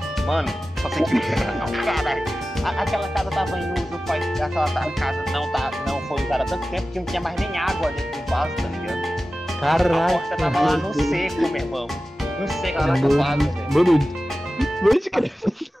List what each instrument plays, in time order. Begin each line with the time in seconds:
Already playing: steel-string acoustic guitar F2 F3 A3 D#4 A4
0.02 clean electric guitar D5, closed hi-hat, high conga, shekere
0.16 upright bass F2, steel-string acoustic guitar A4, kick, closed hi-hat, shekere
0.31 clean electric guitar D#5
0.46 upright bass F2, steel-string acoustic guitar A3, cross-stick, closed hi-hat, low agogo, shekere
0.62 closed hi-hat, high conga, shekere
0.76 steel-string acoustic guitar F3, clean electric guitar C5, kick, closed hi-hat, shekere
0.92 cross-stick, low agogo
1.07 steel-string acoustic guitar A3, clean electric guitar A4, closed hi-hat, low conga, shekere
1.22 closed hi-hat, high conga, shekere
1.36 upright bass A#1, steel-string acoustic guitar A#2 F3 A#3 D4, clean electric guitar G4, muted steel-string acoustic guitar stroke, kick, cross-stick, closed hi-hat, low agogo, shekere
1.66 steel-string acoustic guitar A#3, clean electric guitar G4, closed hi-hat, low conga, shekere
1.82 cross-stick, closed hi-hat, low agogo
1.96 steel-string acoustic guitar G4, clean electric guitar A4, kick, closed hi-hat, shekere
2.25 steel-string acoustic guitar C4, clean electric guitar G4, cross-stick, closed hi-hat, low conga, low agogo, shekere
2.41 steel-string acoustic guitar D4, closed hi-hat, high conga
2.55 upright bass D#2, steel-string acoustic guitar D#3 A#3 D4 G4, kick, closed hi-hat, high conga, low conga, shekere
2.72 clean electric guitar A4
2.85 upright bass D#2, steel-string acoustic guitar D4, clean electric guitar G4, cross-stick, closed hi-hat, low agogo, shekere
3.01 closed hi-hat, high conga, shekere
3.17 kick, closed hi-hat, high conga, shekere
3.31 clean electric guitar A4, cross-stick, high conga, low agogo
3.47 clean electric guitar G4, steel-string acoustic guitar G4, closed hi-hat, low conga, shekere
3.60 closed hi-hat, low conga, shekere
3.76 steel-string acoustic guitar F2, upright bass F2, kick, cross-stick, low agogo, shekere
3.92 clean electric guitar G4, shekere
4.06 steel-string acoustic guitar F3, clean electric guitar A4, closed hi-hat, low conga, shekere
4.21 cross-stick, low agogo
4.35 steel-string acoustic guitar A3, kick, shekere
4.51 clean electric guitar C5, shekere
4.66 steel-string acoustic guitar A4, clean electric guitar D#5, cross-stick, closed hi-hat, low conga, low agogo, shekere
4.81 clean electric guitar C5, high conga, shekere
4.97 upright bass F2, steel-string acoustic guitar D#4, clean electric guitar A4, kick, shekere
5.12 shekere
5.26 upright bass F2, clean electric guitar A4, steel-string acoustic guitar C5, cross-stick, closed hi-hat, high conga, low conga, low agogo, shekere
5.42 shekere
5.57 steel-string acoustic guitar A3, clean electric guitar C5, kick, shekere
5.72 clean electric guitar D5, cross-stick, low agogo, shekere
5.87 upright bass F2, steel-string acoustic guitar G4, clean electric guitar C5, closed hi-hat, low conga, shekere
6.02 high conga
6.16 upright bass A#1, steel-string acoustic guitar A#2, clean electric guitar A#4, kick, cross-stick, low agogo, shekere
6.33 clean electric guitar A4, shekere
6.47 steel-string acoustic guitar F3, closed hi-hat, low conga, shekere
6.62 cross-stick, low agogo
6.77 steel-string acoustic guitar A#3, kick, shekere
6.93 shekere
7.07 steel-string acoustic guitar F4, cross-stick, closed hi-hat, low conga, low agogo, shekere
7.23 high conga, shekere
7.37 upright bass D#2, steel-string acoustic guitar D#3, clean electric guitar G4, kick, shekere
7.54 shekere
7.67 upright bass D#2, steel-string acoustic guitar A#3, clean electric guitar A4, cross-stick, closed hi-hat, high conga, low conga, low agogo, shekere
7.83 clean electric guitar A#4, kick, shekere
7.98 steel-string acoustic guitar D4, kick, shekere
8.13 cross-stick, low agogo, shekere
8.27 upright bass D#2, steel-string acoustic guitar G4, clean electric guitar C5, closed hi-hat, low conga, shekere
8.44 clean electric guitar A#4, high conga
8.56 steel-string acoustic guitar F2 F3 A3 D#4 A4, upright bass F2, kick, cross-stick, low agogo, shekere
8.73 clean electric guitar G4, shekere
8.88 steel-string acoustic guitar F3, clean electric guitar A4, closed hi-hat, low conga
9.03 cross-stick, low agogo
9.17 steel-string acoustic guitar A3, kick, shekere
9.33 clean electric guitar C5
9.48 steel-string acoustic guitar A4, clean electric guitar D#5, cross-stick, closed hi-hat, low conga, low agogo, shekere
9.64 clean electric guitar C5, high conga, shekere
9.77 upright bass F2, steel-string acoustic guitar D#4, clean electric guitar A4, kick, shekere
9.93 shekere
10.08 upright bass F2, clean electric guitar A4, steel-string acoustic guitar C5, cross-stick, closed hi-hat, high conga, low agogo, shekere
10.24 shekere
10.38 steel-string acoustic guitar G2, clean electric guitar C5, kick, shekere
10.53 clean electric guitar D5, cross-stick, low agogo, shekere
10.68 upright bass F2, steel-string acoustic guitar A2, clean electric guitar C5, closed hi-hat, low conga, shekere
10.83 high conga, shekere
10.98 upright bass A#1, steel-string acoustic guitar A#2, clean electric guitar A#4, kick, cross-stick, low agogo, shekere
11.14 clean electric guitar A4, shekere
11.29 steel-string acoustic guitar F3, closed hi-hat, low conga, shekere
11.44 cross-stick, low agogo, shekere
11.58 steel-string acoustic guitar A#3, kick, shekere
11.75 shekere
11.89 steel-string acoustic guitar F4, cross-stick, closed hi-hat, high conga, low conga, low agogo, shekere
12.05 shekere
12.20 upright bass D#2, steel-string acoustic guitar D#3 A#3 D4 G4, clean electric guitar G4, kick, shekere
12.48 upright bass D#2, steel-string acoustic guitar A#3, clean electric guitar A4, cross-stick, closed hi-hat, high conga, low conga, low agogo, shekere
12.65 clean electric guitar A#4, kick, shekere
12.80 steel-string acoustic guitar D4, kick, shekere
12.94 cross-stick, low agogo, shekere
13.09 upright bass E2, steel-string acoustic guitar G4, clean electric guitar C5, closed hi-hat, high conga, low conga, shekere
13.25 clean electric guitar A#4, high conga, shekere
13.40 upright bass F2, muted steel-string acoustic guitar stroke, kick, cross-stick, low agogo, shekere
13.56 clean electric guitar G4, shekere
13.69 steel-string acoustic guitar F3, clean electric guitar A4, closed hi-hat, low conga, shekere
13.86 cross-stick, low agogo
14.00 steel-string acoustic guitar A3, kick, shekere
14.15 clean electric guitar C5, shekere
14.30 steel-string acoustic guitar A4, clean electric guitar D#5, cross-stick, closed hi-hat, low conga, low agogo, shekere
14.46 clean electric guitar C5, high conga, shekere
14.59 upright bass F2, steel-string acoustic guitar D#4, clean electric guitar A4, kick, shekere
14.76 shekere
14.90 clean electric guitar A4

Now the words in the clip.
Mano, só sei que. Caralho. A- Aquela casa tava em uso, faz, aquela casa não, tá, não foi usada há tanto tempo que não tinha mais nem água dentro do vaso, tá ligado? A Caraca. porta tava lá no seco, meu irmão. No seco Caraca, dentro do vaso, meu. Mano, mano, de cara.